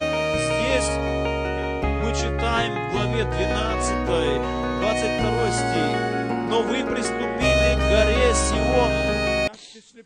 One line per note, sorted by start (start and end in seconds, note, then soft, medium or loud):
0.00 0.29 D#2 medium
0.00 0.69 D#3 medium
0.00 0.32 A#3 medium
0.00 0.88 C#4 soft
0.00 1.07 C#4 medium
0.00 0.33 D#4 soft
0.00 0.69 F#4 medium
0.00 0.12 A#4 medium
0.00 2.20 D#5 medium
0.13 0.49 A#4 medium
0.33 0.71 B1 medium
0.33 0.69 A#3 soft
0.33 0.78 D#4 medium
0.51 0.69 A#4 medium
0.69 1.78 C#2 medium
0.69 1.81 C#3 medium
0.69 1.82 A#3 medium
0.69 1.44 F#4 medium
0.69 1.24 A#4 medium
0.88 1.89 C#4 soft
1.06 1.90 C#4 medium
1.06 1.44 F#4 soft
1.25 1.62 A#4 medium
1.45 1.90 F#4 medium
1.63 1.82 A#4 soft
1.82 2.53 C#2 medium
1.82 2.94 C#3 medium
1.82 2.56 G#3 medium
1.82 2.38 G#4 medium
2.01 3.01 C#4 soft
2.19 3.02 C#4 medium
2.19 2.55 F4 soft
2.39 2.75 G#4 medium
2.57 2.92 A#1 medium
2.57 3.02 G#3 soft
2.57 3.01 F4 medium
2.76 3.02 G#4 medium
2.94 5.13 B1 medium
2.94 4.06 B2 medium
2.94 4.05 D#3 medium
2.94 3.12 D#5 medium
3.13 3.49 B3 soft
3.31 3.86 D#4 medium
3.31 3.87 D#4 soft
3.31 3.67 D#5 medium
3.50 4.23 B3 medium
3.50 4.25 B3 medium
3.69 4.81 F#4 soft
3.69 4.82 F#4 medium
3.69 4.04 C#5 medium
3.88 4.43 D#4 soft
4.06 5.18 B2 medium
4.06 5.25 D#3 medium
4.06 4.45 B4 medium
4.24 4.62 B3 soft
4.24 4.62 B3 medium
4.44 4.99 D#4 medium
4.44 4.99 D#4 soft
4.44 4.83 C#5 medium
4.63 5.18 B3 medium
4.63 5.26 B3 medium
4.81 5.93 F#4 medium
4.81 5.41 F#4 medium
4.81 5.20 D#5 medium
5.00 5.26 D#4 soft
5.18 7.38 A#1 medium
5.18 6.29 A#2 medium
5.18 5.36 A#3 medium
5.18 6.67 F#5 medium
5.38 5.75 G#3 soft
5.56 6.10 C#4 soft
5.56 6.11 C#4 soft
5.74 6.49 G#3 medium
5.74 6.28 A#3 medium
5.93 7.04 F#4 medium
5.93 7.04 G#4 medium
6.11 6.65 C#4 medium
6.11 6.67 C#4 soft
6.29 7.41 A#2 medium
6.29 6.46 A#3 medium
6.47 6.87 G#3 soft
6.47 6.85 A#3 soft
6.66 7.22 C#4 medium
6.66 7.21 C#4 medium
6.86 7.60 G#3 medium
6.86 7.49 A#3 medium
7.04 7.63 F#4 medium
7.04 8.15 G#4 medium
7.23 7.49 C#4 medium
7.23 7.49 C#4 soft
7.41 9.47 C2 medium
7.41 8.52 C3 medium
7.41 8.50 D#3 medium
7.41 7.76 D#5 loud
7.60 7.95 G#3 soft
7.60 7.96 G#3 medium
7.78 8.32 C4 medium
7.78 8.33 D#4 soft
7.78 8.17 D#5 loud
7.96 8.69 G#3 medium
7.96 8.71 G#3 medium
8.15 9.24 F#4 medium
8.15 9.26 F#4 medium
8.15 8.56 C#5 medium
8.33 8.87 C4 medium
8.33 8.89 D#4 soft
8.51 9.47 C3 medium
8.51 9.47 D#3 medium
8.51 9.47 D#5 loud
8.70 9.06 G#3 soft
8.70 9.07 G#3 medium
8.88 9.43 C4 medium
8.88 9.46 D#4 soft
9.07 9.47 G#3 medium
9.25 9.47 F#4 medium
9.44 9.47 C4 soft